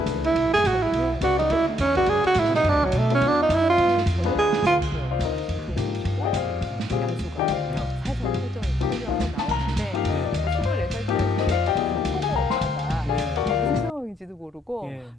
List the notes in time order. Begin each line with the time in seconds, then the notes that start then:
Already playing: A3 D4 G#4 B4
0.06 C#2, hi-hat pedal, ride
0.24 E4, ride
0.35 B1, ride
0.45 A1
0.54 F#1 G#4, snare
0.64 A1 F#4, hi-hat pedal, ride
0.83 E4
0.92 B1, ride
1.21 C#2 C#3 F#4 B4 D5, hi-hat pedal, ride
1.39 D#4, ride
1.50 D2 E4, ride
1.69 A3
1.78 E2 C#4, hi-hat pedal, ride
1.95 C#3 F#4 B4 D5, kick, ride
2.06 F#2 G#4, ride
2.24 F#4, muted upright bass stroke, ride
2.34 A2, hi-hat pedal, ride
2.40 E4
2.44 snare
2.54 D#4, snare
2.64 F#2, ride
2.69 D4
2.73 D2
2.83 B1 F#3
2.92 B2, hi-hat pedal, ride
2.98 A3
3.10 B3 E4 A4 C#5, ride
3.15 C#4
3.21 E2, ride
3.28 D4
3.43 D#4
3.49 F#2, hi-hat pedal, ride
3.55 E4
3.70 F4
3.78 G2, ride
3.88 snare
3.97 snare
4.06 F2, hi-hat pedal, ride
4.23 D4 F4 G#4 B4, ride
4.35 D#2 G#4
4.53 snare
4.63 D2 F4, snare, hi-hat pedal
4.81 kick, crash
4.92 C2
5.11 F4 C5 D5 F5
5.19 D2, hi-hat pedal, ride
5.25 D#4 A#4 C5 D#5
5.38 ride
5.48 F2, ride
5.58 D#2
5.68 C2
5.76 G#2 F3 A#3 D#4 G4, hi-hat pedal, ride
5.95 ride
6.05 G2, ride
6.20 C4 G4 F#5
6.24 F4 G#4 D5 D#5 G5
6.33 F2 D5 F5, hi-hat pedal, ride
6.37 F4 C5
6.61 G#2, ride
6.80 snare
6.90 A#2 G3 C4 F4 G#4, hi-hat pedal, ride
7.08 ride
7.19 D#2, ride
7.37 D#3 G#3 D4 F4 G4 D5 D#5 G5
7.48 D2 F4 C5 D5 F5, hi-hat pedal, ride
7.77 C2, ride
8.05 A#1, hi-hat pedal, ride
8.23 G3 C4 F4 G#4
8.34 G1, ride
8.62 C2, hi-hat pedal, ride
8.81 F3 A#3 D#4 G4, ride
8.90 A#1, snare, ride
9.08 F3 A#3 D#4 F4, kick
9.20 D#2, snare, hi-hat pedal
9.37 A5, muted upright bass stroke, snare
9.48 C2 A#5, kick, crash
9.58 snare
9.67 snare
9.76 G2, hi-hat pedal, ride
9.93 F3 A#3 D#4 G4 F5, ride
10.04 F2, ride
10.10 D#5
10.25 D5
10.32 D#2, hi-hat pedal, ride
10.38 D#5
10.47 F5
10.52 D5, ride
10.61 G2, ride
10.65 C5
10.80 kick
10.90 G#2, hi-hat pedal, ride
11.08 F3 A#3 D#4 G4, ride
11.19 G2, ride
11.37 D#4 A#4 C5 D#5, snare
11.47 F2, hi-hat pedal, ride
11.51 F4 C5 D5 F5
11.66 G4 D5 D#5 G5, ride
11.75 D#2 F#3 B3 E4 G#4, ride
11.94 F3 A#3 D#4 G4
12.05 D2, hi-hat pedal, ride
12.22 G#4 G#5, ride
12.32 C2 A#4 F5 G5 A#5
12.50 C5 F5 G5 C6, muted upright bass stroke, snare
12.61 D2, hi-hat pedal, ride
12.79 ride
12.90 A#1, ride
13.09 G#4 D5 F5 G#5
13.18 D#2, hi-hat pedal, ride
13.36 F#4 A#4 D5 F#5, ride
13.46 D2 F5, ride
13.50 F4 A#4 D5
13.64 C3 F3 A#3 D4
13.74 A#1, hi-hat pedal